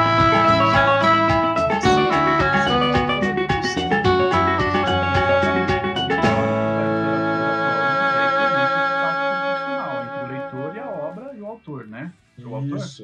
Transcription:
0.00 0.44 A1 medium
0.00 0.10 A3 soft
0.00 0.71 E4 loud
0.06 muted clean electric guitar stroke medium
0.18 0.27 E4 medium
0.18 kick medium
0.18 shekere medium
0.32 0.40 A4 medium
0.32 cross-stick medium
0.32 high conga medium
0.32 low agogo medium
0.45 1.53 A1 medium
0.45 0.65 A3 soft
0.45 0.64 C#4 soft
0.45 0.64 A4 soft
0.45 0.54 E5 medium
0.45 closed hi-hat soft
0.45 high conga medium
0.45 low conga medium
0.45 shekere medium
0.60 0.68 C#5 medium
0.73 1.00 C#4 medium
0.73 0.81 E4 medium
0.73 kick medium
0.73 cross-stick medium
0.73 low agogo medium
0.73 shekere medium
0.87 0.95 C#5 medium
1.00 1.20 A3 soft
1.00 1.19 C#4 soft
1.00 1.09 E4 medium
1.00 1.54 E4 medium
1.00 closed hi-hat soft
1.00 high conga medium
1.00 shekere medium
1.14 1.22 E4 medium
1.28 1.37 E4 medium
1.28 kick medium
1.28 cross-stick medium
1.28 low agogo medium
1.28 shekere medium
1.44 1.51 E4 medium
1.56 1.75 A3 soft
1.56 1.74 A4 medium
1.56 1.64 E5 medium
1.56 closed hi-hat soft
1.56 low conga medium
1.56 shekere medium
1.70 1.77 A4 medium
1.70 cross-stick medium
1.70 high conga medium
1.70 low agogo medium
1.83 1.99 D2 medium
1.83 2.01 A3 medium
1.83 2.02 D4 medium
1.83 1.91 F#4 medium
1.83 2.12 F#4 medium
1.83 2.02 F#4 medium
1.83 kick medium
1.83 low conga medium
1.83 shekere medium
1.97 2.05 D5 medium
2.10 2.64 D2 medium
2.10 2.30 D4 soft
2.10 2.43 E4 medium
2.10 2.19 F#4 medium
2.10 2.29 F#4 soft
2.10 cross-stick medium
2.10 closed hi-hat soft
2.10 low conga medium
2.10 low agogo medium
2.10 shekere medium
2.27 2.34 F#4 medium
2.39 2.68 C#4 medium
2.39 2.47 F#4 medium
2.39 kick medium
2.39 shekere medium
2.53 2.61 F#4 medium
2.53 cross-stick medium
2.53 high conga medium
2.53 low agogo medium
2.67 3.73 D2 medium
2.67 3.19 B3 medium
2.67 2.84 F#4 soft
2.67 2.75 F#5 medium
2.67 muted steel-string acoustic guitar stroke soft
2.67 closed hi-hat soft
2.67 low conga medium
2.67 shekere medium
2.81 2.89 D5 medium
2.94 3.03 F#4 medium
2.94 kick medium
2.94 cross-stick medium
2.94 low agogo medium
2.94 shekere medium
3.09 3.16 D5 medium
3.21 3.40 D4 soft
3.21 3.30 F#4 medium
3.21 3.39 F#4 soft
3.21 closed hi-hat soft
3.21 high conga medium
3.21 shekere medium
3.37 3.44 F#4 medium
3.49 3.58 F#4 medium
3.49 kick medium
3.49 cross-stick medium
3.49 low agogo medium
3.49 shekere medium
3.65 3.72 F#4 medium
3.76 3.95 D4 soft
3.76 3.94 F#4 medium
3.76 3.85 F#5 medium
3.76 closed hi-hat soft
3.76 low conga medium
3.76 shekere medium
3.91 3.99 A4 medium
3.91 cross-stick medium
3.91 high conga medium
3.91 low agogo medium
4.04 4.18 F#2 medium
4.04 4.22 A3 medium
4.04 4.22 C#4 medium
4.04 4.13 F#4 medium
4.04 4.30 F#4 medium
4.04 4.23 F#4 medium
4.04 kick medium
4.04 low conga medium
4.04 shekere medium
4.20 4.27 C#5 medium
4.31 4.84 F#2 medium
4.31 4.60 E4 medium
4.31 4.40 F#4 medium
4.31 4.49 F#4 soft
4.31 cross-stick medium
4.31 closed hi-hat soft
4.31 low conga medium
4.31 low agogo medium
4.31 shekere medium
4.36 4.51 C#4 soft
4.47 4.54 F#4 medium
4.59 4.85 D4 medium
4.59 4.68 F#4 medium
4.59 kick medium
4.59 shekere medium
4.74 4.82 F#4 medium
4.74 cross-stick medium
4.74 high conga medium
4.74 low agogo medium
4.84 5.95 C#4 medium
4.84 4.95 F#5 medium
4.84 closed hi-hat soft
4.84 low conga medium
4.84 shekere medium
4.88 5.94 F#2 medium
4.88 5.06 C#4 soft
4.88 5.05 F#4 soft
5.03 5.10 C#5 medium
5.14 5.24 F#4 medium
5.14 kick medium
5.14 cross-stick medium
5.14 low agogo medium
5.14 shekere medium
5.29 5.36 C#5 medium
5.42 5.61 C#4 soft
5.42 5.50 F#4 medium
5.42 5.60 F#4 soft
5.42 closed hi-hat soft
5.42 high conga medium
5.42 shekere medium
5.56 5.63 F#4 medium
5.68 5.77 F#4 medium
5.68 kick medium
5.68 cross-stick medium
5.68 low agogo medium
5.68 shekere medium
5.84 5.91 F#4 medium
5.84 high conga soft
5.96 6.16 C#4 soft
5.96 6.14 F#4 medium
5.96 6.05 F#5 medium
5.96 closed hi-hat soft
5.96 low conga medium
5.96 shekere medium
6.10 6.18 A4 medium
6.10 cross-stick medium
6.10 low conga medium
6.10 low agogo medium
6.18 11.10 E4 medium
6.22 11.18 A1 medium
6.22 11.19 E3 medium
6.22 11.18 C#4 medium
6.22 11.16 A4 medium
6.22 snare medium
6.22 floor tom medium
6.22 open hi-hat medium
6.22 high conga medium
6.22 low agogo medium
6.22 shekere medium
6.27 11.23 A3 medium
6.27 11.26 C#4 medium
6.27 11.22 C#5 medium

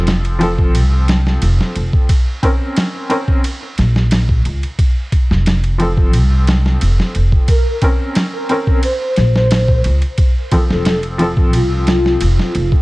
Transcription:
0.00 0.76 F1 medium
0.00 0.37 F3 medium
0.00 0.37 C4 medium
0.00 0.37 A4 medium
0.07 snare loud
0.07 ride medium
0.25 ride soft
0.39 2.06 F3 medium
0.39 2.07 C4 medium
0.39 ride medium
0.43 2.08 A4 medium
0.58 kick medium
0.75 1.39 C2 medium
0.75 ride medium
1.08 snare loud
1.08 ride medium
1.27 snare soft
1.42 1.58 F1 medium
1.42 ride medium
1.61 snare soft
1.76 1.91 F1 medium
1.76 ride medium
1.93 kick medium
2.09 kick loud
2.09 ride medium
2.43 3.06 C4 medium
2.43 3.07 C#4 medium
2.43 3.07 A#4 medium
2.43 kick medium
2.43 ride medium
2.76 snare loud
2.76 ride medium
3.10 3.38 C4 loud
3.10 3.38 C#4 medium
3.10 3.39 A#4 loud
3.10 ride medium
3.28 kick medium
3.44 ride medium
3.78 4.42 A#1 medium
3.78 snare soft
3.78 ride medium
3.96 snare medium
4.11 snare loud
4.11 ride medium
4.29 kick medium
4.45 4.61 C#2 medium
4.45 ride medium
4.63 ride soft
4.79 kick loud
4.79 ride medium
5.12 kick medium
5.12 ride medium
5.31 6.15 F1 medium
5.31 snare soft
5.46 snare loud
5.46 ride medium
5.64 ride soft
5.78 7.46 F3 medium
5.78 7.47 C4 medium
5.78 7.48 A4 medium
5.78 ride medium
5.97 kick medium
6.13 6.78 C2 medium
6.13 ride medium
6.47 snare loud
6.47 ride medium
6.66 snare soft
6.81 6.97 F1 medium
6.81 ride medium
7.00 snare soft
7.15 7.31 F1 medium
7.15 ride medium
7.32 kick medium
7.48 7.94 A#4 medium
7.48 kick loud
7.48 ride medium
7.82 8.46 C4 medium
7.82 8.46 C#4 medium
7.82 8.47 A#4 medium
7.82 kick medium
7.82 ride medium
8.15 snare loud
8.15 ride medium
8.33 8.78 A#4 loud
8.49 8.78 C4 medium
8.49 8.78 C#4 medium
8.49 8.79 A#4 loud
8.49 ride medium
8.67 kick medium
8.83 9.30 C5 loud
8.83 ride medium
9.16 9.82 A#1 medium
9.16 snare soft
9.16 ride medium
9.36 9.80 C5 loud
9.36 snare medium
9.51 snare loud
9.51 ride medium
9.68 kick medium
9.84 10.01 C#2 medium
9.84 ride medium
10.02 ride soft
10.18 kick loud
10.18 ride medium
10.52 11.15 F3 medium
10.52 11.16 C4 medium
10.52 11.16 A4 medium
10.52 kick medium
10.52 ride medium
10.70 11.54 F1 medium
10.70 11.00 A4 medium
10.70 snare soft
10.85 snare loud
10.85 ride medium
11.03 ride soft
11.18 12.82 F3 medium
11.18 12.82 C4 medium
11.18 12.82 A4 loud
11.18 ride medium
11.37 kick medium
11.53 12.18 C2 medium
11.53 12.76 F4 loud
11.53 ride medium
11.87 snare loud
11.87 ride medium
12.06 snare soft
12.21 12.37 F1 medium
12.21 ride medium
12.39 snare soft
12.55 12.70 F1 medium
12.55 ride medium
12.72 kick medium

